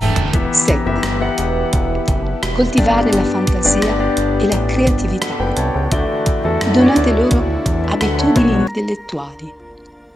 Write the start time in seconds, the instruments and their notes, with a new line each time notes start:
Already playing: analog synth pad E3 A3 D4, overdriven electric guitar A3, grand piano D4 E4 A4 E5 G5
0.00 analog synth bass E1, overdriven electric guitar E3, grand piano A5
0.16 analog synth bass D#1, closed hi-hat, floor tom
0.33 analog synth bass E1, analog synth pad E3 E4 G4 B4, grand piano E3 B3 E4 G4 E5, kick, closed hi-hat
0.68 kick, closed hi-hat
0.85 analog synth bass F#1, grand piano B3 E4 G4 E5
1.03 analog synth bass G1, cross-stick, closed hi-hat
1.20 grand piano B3 E4 G4 F#5
1.38 analog synth bass E1, closed hi-hat
1.73 analog synth bass E1, kick, closed hi-hat
2.08 analog synth bass F#1, kick, closed hi-hat
2.43 analog synth bass E1, cross-stick, closed hi-hat
2.77 analog synth bass G1, grand piano G2 A3 D4 G4 D5, analog synth pad B3 D4, kick, closed hi-hat
2.83 grand piano B3
3.12 analog synth bass G1, closed hi-hat
3.47 kick, closed hi-hat
3.64 analog synth bass F#1, grand piano B3 D4 G4 D5
3.82 analog synth bass G1, cross-stick, closed hi-hat
3.99 grand piano B3 D4 G4 D5
4.17 analog synth bass G1, closed hi-hat
4.52 analog synth bass A1, closed hi-hat
4.87 analog synth bass G1, kick, closed hi-hat
5.22 grand piano A4 F#5, cross-stick, closed hi-hat
5.39 analog synth bass F#1, grand piano B4 G5
5.57 analog synth bass C2, grand piano C#5 A5, closed hi-hat
5.74 analog synth bass C#2, grand piano B4 G5
5.91 analog synth bass D2, grand piano D3 A3 E4 F#4 D5, analog synth pad E3 E4 F#4, kick, closed hi-hat
6.26 kick, closed hi-hat
6.44 analog synth bass E2, grand piano A3 E4 F#4 A4
6.61 analog synth bass F#2, cross-stick, closed hi-hat
6.78 grand piano A3 E4 F#4 C#5
6.86 grand piano D5
6.96 analog synth bass D2, closed hi-hat
7.31 analog synth bass D2, kick, closed hi-hat
7.66 analog synth bass E2, kick, closed hi-hat
7.84 grand piano E5
8.01 analog synth bass D2, grand piano A4 F#5, cross-stick, closed hi-hat
8.19 grand piano C#5 A5
8.35 analog synth bass B1, grand piano B2 B3 D4 F#4 C#5, analog synth pad B3 C#5, kick, closed hi-hat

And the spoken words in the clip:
7. Coltivare la fantasia e la creatività. Donate loro abitudini intellettuali.